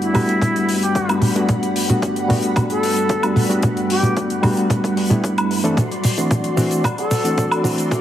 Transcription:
Already playing: G3 A3 B3 D4 F#4 F#5 B5
0.01 E4, closed hi-hat
0.13 G2 G3 A3 B3 D4 F#4, open hi-hat, mid tom, high woodblock
0.29 closed hi-hat
0.42 kick, closed hi-hat, mid tom
0.55 D1, closed hi-hat
0.68 G1, open hi-hat
0.82 G4, closed hi-hat
0.95 kick, closed hi-hat
1.08 G2 G3 A3 B3 D4 F#4, closed hi-hat, high woodblock
1.22 open hi-hat, mid tom
1.35 G3 A3 B3 D4 F#4, closed hi-hat
1.49 G1, kick, closed hi-hat, mid tom
1.63 closed hi-hat
1.76 open hi-hat
1.89 G1 G3 A3 B3 D4 F#4, closed hi-hat, mid tom
2.02 kick, closed hi-hat
2.16 closed hi-hat
2.28 G2 G3 A3 B3 D4 F#4, open hi-hat, mid tom
2.43 closed hi-hat
2.56 kick, closed hi-hat, mid tom, high woodblock
2.69 D1 A4, closed hi-hat
2.83 G1, open hi-hat
2.96 closed hi-hat
3.09 kick, closed hi-hat
3.23 G2 G3 A3 B3 D4 F#4, closed hi-hat, high woodblock
3.36 open hi-hat, mid tom
3.49 G3 A3 B3 D4 F#4, closed hi-hat
3.62 G1, kick, closed hi-hat, mid tom
3.77 closed hi-hat
3.89 G4, open hi-hat
4.03 G1 G3 A3 B3 D4 F#4, closed hi-hat, mid tom
4.17 kick, closed hi-hat
4.30 closed hi-hat
4.42 G2 G3 A3 B3 D4 F#4, open hi-hat, mid tom, high woodblock
4.57 closed hi-hat
4.70 kick, closed hi-hat, mid tom
4.84 kick, closed hi-hat
4.97 G2, open hi-hat
5.10 G3 A3 B3 D4 E4, closed hi-hat, mid tom
5.24 kick, closed hi-hat
5.38 closed hi-hat, high woodblock
5.50 G1, open hi-hat
5.64 E3 A3 C4 D4 A4, closed hi-hat
5.77 D2 F#4 D5 C6, kick, closed hi-hat, mid tom, shaker
5.92 closed hi-hat
6.04 open hi-hat, mid tom, shaker
6.17 D2 E3 A3 C4 D4 F#4, closed hi-hat, shaker
6.31 kick, closed hi-hat, mid tom, shaker
6.44 closed hi-hat
6.56 E3 A3 C4 D4 F#4, open hi-hat, mid tom, shaker
6.71 closed hi-hat, shaker
6.84 kick, closed hi-hat, mid tom, high woodblock, shaker
6.98 C2 A4, closed hi-hat
7.11 D2, open hi-hat, mid tom, shaker
7.24 E3 A3 C4 D4 F#4, closed hi-hat, shaker
7.38 kick, closed hi-hat, mid tom, shaker
7.51 closed hi-hat, high woodblock
7.63 E3 A3 C4 D4 F#4, open hi-hat, mid tom, shaker
7.78 closed hi-hat, shaker
7.91 D2, kick, closed hi-hat, mid tom, shaker

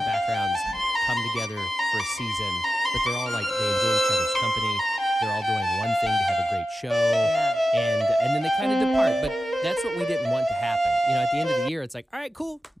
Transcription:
Already playing: G5
0.14 F5
0.34 G5
0.55 A5
0.75 C6
0.95 A#5
1.17 C6
1.36 D6
1.57 C6
1.79 A#5
2.00 D6
2.20 C6
2.64 A#5
2.85 C6
3.06 D6
3.28 F6
3.42 F6
3.49 C5 E6
4.35 C6
4.79 A#5
5.00 G5
5.22 A5
5.44 G5
5.64 A5
5.86 F5
6.06 G5
6.28 F5
6.91 D5
7.13 E5
7.35 F5
7.56 E5
7.77 D5
8.00 E5
8.20 F5
8.44 G5
8.64 C4
8.94 E5
9.07 D5
9.30 A#4
9.53 C5
9.77 A#4
10.01 D5
10.25 E5
10.48 F5
11.46 C5

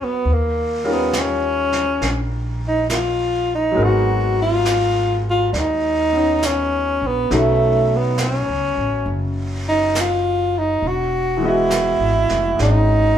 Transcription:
Already playing: F#3 C#4 D#4 A#4 F5
0.05 B3
0.25 D#2, brush sweep
0.33 A#3
0.84 G3 C#4 D#4 F4 A#4
0.93 B3
1.13 snare, hi-hat pedal
1.21 C#4
1.72 snare
2.01 A#1, brush sweep, snare
2.68 D#4
2.90 E4 F4, snare, hi-hat pedal
3.55 D#4
3.72 F#3 G#3
3.77 G#1 B3 A#4, brush sweep
3.83 D#4 F#4
4.42 F4
4.65 snare, hi-hat pedal
5.30 F4
5.53 D#2 D4, brush sweep, snare
5.59 D#4
6.13 B3 C#4
6.17 D#4
6.43 C#4, snare, hi-hat pedal
7.02 A#1
7.07 B3
7.30 B1 F#3 A3 B3 C#4 D#4, brush sweep, snare
7.96 B3
8.18 snare, hi-hat pedal
8.24 C#4
8.48 C#2
8.77 A1
9.06 F#1, brush sweep
9.69 D#4
9.95 snare, hi-hat pedal
10.00 F4
10.59 D#4
10.82 E1, brush sweep
10.87 F#4
11.37 E3 G#3
11.43 B3 D#5
11.48 E4 F#4
11.70 snare, hi-hat pedal
11.99 G#1
12.29 F1, snare
12.57 G#1 G#3 C#4 D#4, brush sweep, snare
12.62 D#4

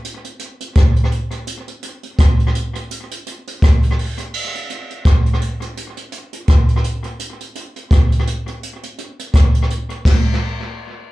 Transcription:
0.05 closed hi-hat
0.24 closed hi-hat
0.39 closed hi-hat
0.60 closed hi-hat
0.75 kick, cross-stick, closed hi-hat
0.96 closed hi-hat
1.12 closed hi-hat
1.31 closed hi-hat
1.47 closed hi-hat
1.68 closed hi-hat
1.83 closed hi-hat
2.03 closed hi-hat
2.18 kick, cross-stick, closed hi-hat
2.40 closed hi-hat
2.55 closed hi-hat
2.75 closed hi-hat
2.91 closed hi-hat
3.11 closed hi-hat
3.26 closed hi-hat
3.47 closed hi-hat
3.62 kick, cross-stick, closed hi-hat
3.83 closed hi-hat
3.99 open hi-hat
4.18 closed hi-hat
4.34 crash
4.55 closed hi-hat
4.70 closed hi-hat
4.90 closed hi-hat
5.05 kick, cross-stick, closed hi-hat
5.26 closed hi-hat
5.41 closed hi-hat
5.62 closed hi-hat
5.77 closed hi-hat
5.97 closed hi-hat
6.12 closed hi-hat
6.33 closed hi-hat
6.48 kick, cross-stick, closed hi-hat
6.69 closed hi-hat
6.84 closed hi-hat
7.04 closed hi-hat
7.19 closed hi-hat
7.41 closed hi-hat
7.55 closed hi-hat
7.76 closed hi-hat
7.91 kick, cross-stick, closed hi-hat
8.12 closed hi-hat
8.27 closed hi-hat
8.47 closed hi-hat
8.63 closed hi-hat
8.83 closed hi-hat
8.98 closed hi-hat
9.19 closed hi-hat
9.34 kick, cross-stick, closed hi-hat
9.55 closed hi-hat
9.70 closed hi-hat
9.90 closed hi-hat
10.05 kick, snare, crash

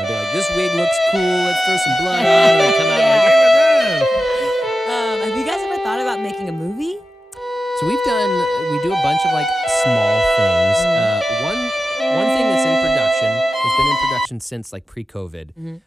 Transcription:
0.05 D5
0.78 E5
1.16 F#5
2.23 G4 E5
2.60 D5
2.96 E5
3.80 D#5
4.01 C5
4.21 B4
4.64 A4
5.51 G4
7.39 B4
8.92 G5
9.29 F#5
9.67 B4 E5
11.21 D5
11.99 C4 E5
13.55 C6
13.92 B5

